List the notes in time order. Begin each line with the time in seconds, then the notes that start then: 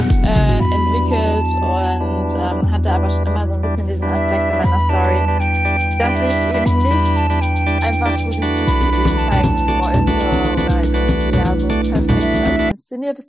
Already playing: F#5
0.10 kick, shaker
0.23 F#1, closed hi-hat, high tom, high conga, shaker
0.35 A1, mid tom, muted conga, high conga, shaker
0.49 F#1 F#4, closed hi-hat, mid tom, shaker
0.60 E2 G3 D4 E4 B4 B5
0.75 shaker
0.86 G3 D4 E4 B4
1.00 shaker
1.11 A5
1.25 G3 D4 E4 B4
1.37 shaker
1.51 shaker
1.61 G3 D4 E4 D5, shaker
1.76 shaker
1.87 shaker
2.00 G3 D4 E4 B4, shaker
2.12 shaker
2.26 shaker
2.38 shaker
2.51 G3 D4 E4 B4, shaker
2.62 E2, shaker
2.77 shaker
2.87 G3 D4 E4 B4, shaker
3.02 shaker
3.13 shaker
3.26 G3 D4 E4 B4, shaker
3.39 shaker
3.53 shaker
3.63 G3 D4 E4 D5, shaker
3.78 shaker
3.89 shaker
4.02 G3 D4 E4 B4, shaker
4.13 E5, shaker
4.28 shaker
4.40 shaker
4.53 G3 D4 E4 B4, shaker
4.64 E2 E4 B5, shaker
4.79 shaker
4.89 G3 D4 E4 B4 A5, shaker
5.04 shaker
5.15 shaker
5.28 G3 D4 E4 B4, shaker
5.40 G5, shaker
5.54 shaker
5.65 G3 D4 E4 D5, shaker
5.79 shaker
5.91 shaker
6.04 G3 D4 E4 B4, shaker
6.09 G5
6.15 E5, shaker
6.30 shaker
6.41 shaker
6.54 G3 D4 E4 B4, shaker
6.66 E2 B5, shaker
6.80 shaker
6.91 G3 D4 E4 B4, shaker
7.05 shaker
7.16 A5, shaker
7.30 G3 D4 E4 B4, shaker
7.41 G5, shaker
7.56 shaker
7.66 G3 D4 E4 D5, shaker
7.81 shaker
7.93 shaker
8.06 G3 D4 E4 D5, shaker
8.18 shaker
8.31 shaker
8.42 A3 D4 F#4 B4, shaker
8.57 shaker
8.67 B1 A3 B4 B5, shaker
8.81 muted conga, high conga, shaker
8.92 A3 D4 F#4 B4, shaker
9.05 high conga, shaker
9.18 A5, shaker
9.31 A3 D4 F#4 B4, muted conga, low conga, shaker
9.43 high conga, low conga, shaker
9.57 shaker
9.68 A3 D4 F#4 D5, muted conga, shaker
9.83 shaker
9.94 low conga, shaker
10.07 A3 D4 F#4 B4, muted conga, high conga, shaker
10.19 shaker
10.32 high conga, shaker
10.44 muted conga, shaker
10.57 A3 D4 F#4 B4, high conga, shaker
10.69 B1, shaker
10.83 muted conga, shaker
10.94 A3 D4 F#4 B4, shaker
11.09 high conga, shaker
11.20 shaker
11.33 A3 D4 F#4 B4, muted conga, low conga, shaker
11.45 high conga, shaker
11.59 shaker
11.70 A3 D4 F#4 D5, muted conga, shaker
11.84 shaker
11.95 high conga, shaker
12.09 A3 D4 F#4 B4, muted conga, low conga, shaker
12.20 E5, shaker
12.34 high conga, shaker
12.46 muted conga, high conga, shaker
12.59 A3 D4 F#4 B4, shaker